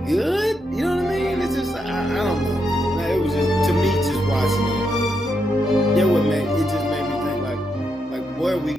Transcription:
Already playing: double bass section F1, cello section F2, viola section C4, violin section D5
0.20 viola section D4
0.61 double bass section E1, cello section E2, viola section C4 G4, violin section G4
1.00 violin section F5
1.40 violin section G5
1.81 double bass section F1, cello section F2, viola section C4 G#4, violin section G#4 G#5
2.61 violin section A#5
3.00 double bass section F#1, cello section F#2, viola section D4 A4, violin section A4
3.36 violin section A5
3.75 violin section A#5
4.12 double bass section G1, cello section G2, viola section A#3 A#4, violin section A#4 C6
4.87 violin section D6
5.26 double bass section G#1, cello section G#2, viola section C4 G#4, violin section C5
5.64 violin section D5
6.04 violin section D#5
6.45 double bass section G1, cello section G2, viola section D4 F4, violin section D5 F5
7.32 violin section D5
7.69 violin section D5
7.77 double bass section C2, cello section C3, viola section C4 D#4, violin section C5 D#5

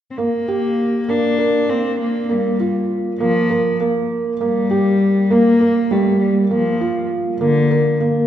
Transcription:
0.11 cello C4
0.18 cello A#3, felt piano A#3
0.48 felt piano G4
1.09 felt piano A#3, cello D4
1.39 felt piano A#4
1.69 felt piano A#3, cello C4
2.00 cello A#3
2.30 cello G3, felt piano A#3
2.60 felt piano F4
3.20 cello F3, felt piano A#3
3.50 felt piano A#4
3.81 felt piano A#3
4.41 cello G3, felt piano A#3
4.71 felt piano G4
5.31 felt piano A#3, cello A#3
5.61 felt piano A#4
5.91 felt piano G3, cello A3
6.21 cello G3
6.51 cello F3, felt piano A#3
6.81 felt piano F4
7.40 cello D3, felt piano A#3
7.71 felt piano A#4
8.00 felt piano A#3

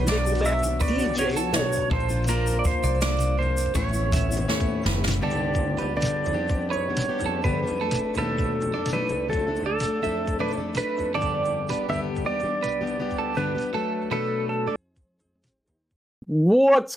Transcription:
Already playing: fingered electric bass B1, felt piano B3 D4 C#5, electric slide guitar B4, clean electric guitar B4
0.07 steel-string acoustic guitar B2 F#3 B3 D4 F#4, electric slide guitar D5, snare, shaker
0.26 shaker
0.42 steel-string acoustic guitar B3 D4 F#4 C#5, electric slide guitar E5, shaker
0.63 shaker
0.80 felt piano B3 D4 C#6, clean electric guitar B4, electric slide guitar D5, kick, shaker
0.98 steel-string acoustic guitar B3 D4 F#4 C#5, shaker
1.16 steel-string acoustic guitar B3 D4 F#4 C#5, electric slide guitar C#5, shaker
1.36 clean electric guitar A4, shaker
1.53 steel-string acoustic guitar B2 F#3 B3 D4 F#4 C#5, electric slide guitar C#5, snare, shaker
1.72 shaker
1.90 fingered electric bass A#1, steel-string acoustic guitar A#3 D4 F4 C5, felt piano A#3 D4 C5, clean electric guitar A4, electric slide guitar C5, kick
2.09 steel-string acoustic guitar D4 F4 C5, shaker
2.28 steel-string acoustic guitar A#3 D4 F4 C5, clean electric guitar A#4, electric slide guitar A#4, shaker
2.47 shaker
2.59 electric slide guitar D5
2.65 electric slide guitar C5, kick, shaker
2.83 fingered electric bass C2, clean electric guitar D5, shaker
3.01 steel-string acoustic guitar A#3 D4 F4 C5, electric slide guitar D5, snare, shaker
3.20 shaker
3.38 steel-string acoustic guitar A#3 D4 F4 C5, electric slide guitar C5
3.57 shaker
3.74 fingered electric bass A1, steel-string acoustic guitar A2 A3 B3 C#4 E4, felt piano A3 C#4 B4, clean electric guitar C#5, electric slide guitar C#5, kick, shaker
3.93 steel-string acoustic guitar B3 C#4 E4, shaker
4.11 steel-string acoustic guitar A3 B3 C#4 E4, clean electric guitar E5, kick, shaker
4.29 steel-string acoustic guitar B3 C#4 E4, shaker
4.48 steel-string acoustic guitar A2 A3 B3 C#4 E4, clean electric guitar C#5, snare
4.84 fingered electric bass F#1, steel-string acoustic guitar A3 B3 C#4 E4, clean electric guitar B4, snare
5.03 steel-string acoustic guitar B3 C#4 E4, snare
5.21 steel-string acoustic guitar G2 D3 G3 B3 D4 G4, clean electric guitar A4, electric slide guitar D5
5.77 steel-string acoustic guitar G3 B3 D4 G4, clean electric guitar B4
5.96 steel-string acoustic guitar G2 D3 G3 B3 D4 G4, electric slide guitar D5
6.32 steel-string acoustic guitar G3 B3 D4 G4
6.70 clean electric guitar B4, electric slide guitar C#5
6.88 steel-string acoustic guitar G3 B3 D4 G4
7.07 steel-string acoustic guitar G3 B3 D4 G4
7.26 clean electric guitar A4
7.44 steel-string acoustic guitar G2 D3 G3 B3 D4 G4, electric slide guitar B4
7.62 steel-string acoustic guitar G3 B3 D4 G4
7.81 steel-string acoustic guitar F#3 A3 D4 A4, clean electric guitar A4
8.18 steel-string acoustic guitar B2 F#3 A3 D4 A4, electric slide guitar A4, clean electric guitar B4
8.73 steel-string acoustic guitar A3 D4 A4, clean electric guitar D5
8.92 steel-string acoustic guitar B2 F#3 A3 D4 A4, electric slide guitar B4
9.10 steel-string acoustic guitar A3 D4 A4
9.28 steel-string acoustic guitar F#3 A3 D4 A4, electric slide guitar A4
9.47 steel-string acoustic guitar A3 D4 A4
9.66 electric slide guitar A4, clean electric guitar D5
9.83 steel-string acoustic guitar A3 D4 A4
10.02 steel-string acoustic guitar F#3 A3 D4 A4, clean electric guitar E5
10.39 steel-string acoustic guitar B2 F#3 A3 D4 A4, electric slide guitar B4, clean electric guitar D5
10.58 steel-string acoustic guitar A3 D4 A4
10.76 steel-string acoustic guitar F#3 A3 D4 A4, clean electric guitar B4, electric slide guitar B4
11.14 steel-string acoustic guitar G2 D3 G3 B3 D4 G4, clean electric guitar A4, electric slide guitar D5
11.69 steel-string acoustic guitar G3 B3 D4 G4, clean electric guitar B4
11.88 steel-string acoustic guitar G2 D3 G3 B3 D4 G4, electric slide guitar E5
12.25 steel-string acoustic guitar G3 B3 D4 G4, electric slide guitar D5
12.43 steel-string acoustic guitar G3 B3 D4 G4
12.63 clean electric guitar B4
12.81 steel-string acoustic guitar G3 B3 D4 G4
12.99 steel-string acoustic guitar G3 B3 D4 G4
13.18 clean electric guitar A4
13.36 steel-string acoustic guitar G2 D3 G3 B3 D4 G4, electric slide guitar B4
13.55 steel-string acoustic guitar G3 B3 D4 G4
13.73 steel-string acoustic guitar F#3 A3 D4 A4, clean electric guitar A4
14.11 steel-string acoustic guitar B2 F#3 A3 D4 A4, electric slide guitar A4, clean electric guitar B4
14.49 electric slide guitar A4
14.67 steel-string acoustic guitar A3 D4 A4, clean electric guitar D5

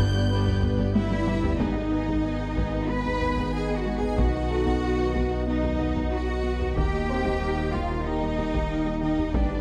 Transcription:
Already playing: double bass section G1, sub bass G1, cello section G2, analog synth pad D3 B3 G4 B4, viola section G3 D4, violin section G6
0.00 violin section B4
0.14 viola section B3, violin section G4 D5
0.30 viola section G3 D4, synth arpeggio sound G3, french horn section B3 G4, violin section B4
0.46 viola section B3, synth arpeggio sound B3, violin section G4 D5, taiko low
0.62 viola section G3 D4, synth arpeggio sound B3, violin section B4, taiko low
0.78 synth arpeggio sound G3, viola section B3, violin section G4 D5, taiko
0.95 viola section G3 D4, cello section E4, synth arpeggio sound G4, violin section B4 E5, taiko high
1.11 viola section B3, synth arpeggio sound B3, violin section G4 D5, taiko high
1.27 synth arpeggio sound G3, viola section G3 D4, violin section B4, taiko low-mid
1.44 viola section B3, synth arpeggio sound G4, violin section G4 D5, taiko low
1.59 double bass section G#1, sub bass G#1, analog synth pad D#3 B3 D#4 D#5, synth arpeggio sound G#3, viola section B3 B4, french horn section B3 D#4, cello section D#4, violin section D#5 G#5, taiko
1.76 viola section D#4 G#4, synth arpeggio sound D#4, violin section D#5
1.91 viola section B3 B4, violin section G#5
2.07 synth arpeggio sound G#3, viola section D#4 G#4, violin section D#5, taiko
2.24 viola section B3 B4, synth arpeggio sound B3, violin section G#5
2.40 viola section D#4 G#4, synth arpeggio sound G#4, violin section D#5
2.56 synth arpeggio sound G#3, viola section B3 B4, grand piano B4, violin section G#5, taiko
2.72 viola section D#4 G#4, violin section D#5
2.88 synth arpeggio sound G#3, viola section B3 B4, cello section B4, violin section G#5 B5
3.05 synth arpeggio sound B3, viola section D#4 G#4, violin section D#5, taiko low
3.21 synth arpeggio sound B3, viola section B3 B4, violin section G#5, taiko low
3.38 synth arpeggio sound G#3, viola section D#4 G#4, violin section D#5, taiko
3.53 viola section B3 B4, synth arpeggio sound G#4, cello section G#4, violin section G#5
3.69 synth arpeggio sound B3, viola section D#4 G#4, violin section D#5
3.75 cello section F#4, violin section F#5
3.86 synth arpeggio sound G#3, viola section B3 B4, violin section G#5
3.98 viola section D#4, cello section G#4, violin section G#5
4.02 viola section G#4, synth arpeggio sound G#4, violin section D#5, taiko low
4.18 sub bass B1, double bass section B1, synth arpeggio sound B3, viola section F#4 B4, cello section F#4, violin section F#5, taiko
4.33 viola section D#4 F#4, synth arpeggio sound F#4, violin section D#5
4.50 viola section F#4 B4, grand piano A4, violin section F#5
4.66 synth arpeggio sound B3, viola section D#4 F#4, violin section D#5, taiko
4.82 synth arpeggio sound D#4, viola section F#4 B4, violin section F#5
4.98 viola section D#4 F#4, synth arpeggio sound B4, violin section D#5
5.15 synth arpeggio sound B3, viola section F#4 B4, violin section F#5, taiko
5.30 viola section D#4 F#4, violin section D#5
5.46 synth arpeggio sound B3, cello section D#4, viola section F#4 B4, violin section D#5 F#5
5.63 viola section D#4 F#4, violin section D#5, taiko low
5.79 synth arpeggio sound D#4, viola section F#4 B4, violin section F#5, taiko low
5.95 synth arpeggio sound B3, viola section D#4 F#4, violin section D#5, taiko
6.11 viola section F#4 B4, cello section F#4, synth arpeggio sound B4, violin section F#5
6.27 synth arpeggio sound D#4, viola section D#4 F#4, violin section D#5
6.43 synth arpeggio sound B3, viola section F#4 B4, violin section F#5
6.60 viola section D#4 F#4, synth arpeggio sound B4, violin section D#5, taiko low
6.76 sub bass D#1, double bass section D#2, synth arpeggio sound D#3, analog synth pad D#3 A#3 D#4 D#5, french horn section A#3 D#4, cello section G4, viola section G4 A#4, violin section G5, taiko
6.92 synth arpeggio sound A#3, viola section D#4 G4, violin section D#5
7.07 grand piano C4 C5, viola section G4 A#4, violin section G5
7.24 synth arpeggio sound D#3, viola section D#4 G4, violin section D#5, taiko
7.40 synth arpeggio sound G3, viola section G4 A#4, violin section G5
7.56 viola section D#4 G4, synth arpeggio sound D#4, violin section D#5
7.73 synth arpeggio sound D#3, cello section F4, viola section G4 A#4, violin section F5 G5, taiko
7.89 viola section D#4 G4, violin section D#5
8.05 synth arpeggio sound D#3, cello section D#4, viola section G4 A#4, violin section D#5 G5
8.20 synth arpeggio sound G3, viola section D#4 G4, violin section D#5, taiko low
8.37 synth arpeggio sound G3, viola section G4 A#4, violin section G5, taiko low
8.54 synth arpeggio sound D#3, viola section D#4 G4, violin section D#5, taiko
8.69 synth arpeggio sound D#4, viola section G4 A#4, violin section G5
8.85 synth arpeggio sound G3, viola section D#4 G4, violin section D#5
9.00 synth arpeggio sound D#3, cello section D#4, viola section G4 A#4, violin section D#5 G5
9.18 viola section D#4 G4, synth arpeggio sound D#4, violin section D#5, taiko low
9.33 double bass section G1, sub bass G1, analog synth pad D3 B3 G4 B4, synth arpeggio sound G3, french horn section B3 D4, viola section D4 B4, cello section D4, violin section D5 G5, taiko
9.49 viola section B3 G4, synth arpeggio sound D4, violin section D5

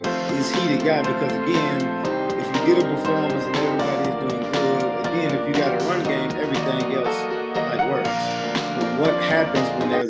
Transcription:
0.04 analog synth bass F1, steel-string acoustic guitar F3 C4 F4 A4, grand piano A3 F4 C5, tonewheel organ A4 C5 F5 C6, kick, closed hi-hat, crash
0.29 steel-string acoustic guitar C4 F4 A4, kick, closed hi-hat
0.42 analog synth bass A1, snare
0.54 steel-string acoustic guitar F3 C4 F4 A4, grand piano A3 F4 C5, snare, closed hi-hat
0.79 analog synth bass C2, steel-string acoustic guitar C4 F4 A4, closed hi-hat
1.04 steel-string acoustic guitar F3 C4 F4 A4, grand piano A3 F4 C5, kick, closed hi-hat
1.30 steel-string acoustic guitar C4 F4 A4, kick, closed hi-hat
1.54 steel-string acoustic guitar F3 C4 F4 A4, grand piano A3 F4 C5, snare, closed hi-hat
1.80 analog synth bass A#1, closed hi-hat
2.03 analog synth bass C2, grand piano C3 G3 D#4 C5, steel-string acoustic guitar C3 G3 C4 D#4 G4, tonewheel organ G4 D#5, kick, closed hi-hat
2.29 steel-string acoustic guitar C4 D#4 G4, kick, closed hi-hat
2.42 analog synth bass A1, snare
2.54 steel-string acoustic guitar C3 G3 C4 D#4 G4, grand piano G3 D4 A#4, snare, closed hi-hat
2.60 grand piano D#4
2.79 analog synth bass G1, steel-string acoustic guitar C4 D#4 G4, closed hi-hat
3.04 grand piano G3 D#4 C5, steel-string acoustic guitar G3 C4 D#4 G4, kick, closed hi-hat
3.30 steel-string acoustic guitar C4 D#4 G4, kick, closed hi-hat
3.54 steel-string acoustic guitar C3 G3 C4 D#4 G4, grand piano G3 D#4 A4, snare, closed hi-hat
3.79 analog synth bass D2, grand piano D3 A#3 F4 D5, steel-string acoustic guitar D3 F3 A#3 D4 A#4, tonewheel organ A#3 D5 F5 D6, kick, open hi-hat
4.04 kick, closed hi-hat
4.30 steel-string acoustic guitar A#3 D4 A#4, kick, closed hi-hat
4.42 analog synth bass G1, snare
4.53 steel-string acoustic guitar D3 F3 A#3 D4 A#4, grand piano A#3 F4 D5, snare, closed hi-hat
4.78 analog synth bass F1, steel-string acoustic guitar A#3 D4 A#4, closed hi-hat
5.04 steel-string acoustic guitar F3 A#3 D4 A#4, grand piano A#3 F4 D5, kick, closed hi-hat
5.29 steel-string acoustic guitar A#3 D4 A#4, kick, closed hi-hat
5.54 steel-string acoustic guitar D3 F3 A#3 D4 A#4, grand piano A#3 F4 F#4, snare, closed hi-hat
5.62 grand piano G4
5.80 analog synth bass D2, open hi-hat
6.04 analog synth bass D#2, steel-string acoustic guitar D#3 F#3 A#3 F#4 A#4, grand piano D#3 A#3 F#4 D#5, tonewheel organ D#5 F#5 D#6, kick, closed hi-hat
6.29 steel-string acoustic guitar A#3 F#4 A#4, kick, closed hi-hat
6.43 analog synth bass D#2, snare
6.54 steel-string acoustic guitar D#3 F#3 A#3 F#4 A#4, grand piano A#3 F#4 D5, snare, closed hi-hat
6.62 grand piano D#5
6.80 analog synth bass A#1, steel-string acoustic guitar A#3 F#4 A#4, closed hi-hat
7.04 steel-string acoustic guitar F#3 A#3 F#4 A#4, grand piano A#3 F#4 A4
7.30 steel-string acoustic guitar A#3 F#4 A#4
7.55 steel-string acoustic guitar D#3 F#3 A#3 F#4 A#4, grand piano A#3 F#4 D#5
7.79 grand piano A#4 F#5
8.04 analog synth bass A#1, steel-string acoustic guitar A#2 D3 F3 A#3 D4 A#4, tonewheel organ A#4 D5 F5 D6, grand piano A#4 F5, kick, crash, ride
8.31 ride
8.43 analog synth bass D2
8.55 steel-string acoustic guitar A#2 D3 F3 A#3 D4 A#4, snare, ride
8.80 analog synth bass F2, grand piano F3 A#3 D4, steel-string acoustic guitar F3 A#3 D4 A#4, ride
9.04 steel-string acoustic guitar F3 A#3 D4 A#4, grand piano F4 D5, kick, ride
9.29 steel-string acoustic guitar F3 A#3 D4 A#4, grand piano F4 D5, kick, ride
9.55 steel-string acoustic guitar A#2 D3 F3 A#3 D4 A#4, grand piano G#4 D#5, snare, ride
9.79 analog synth bass G#1, steel-string acoustic guitar G#2 D#3 G#3 C4 D#4 G#4, grand piano G#3 C4 D#4, tonewheel organ G#4 C5 D#5 D#6, kick, ride
9.92 grand piano D#5 G5

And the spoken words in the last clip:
is he the guy? Because again, if you get a performance and everybody is doing good, again, if you got a run game, everything else like works. But what happens when there's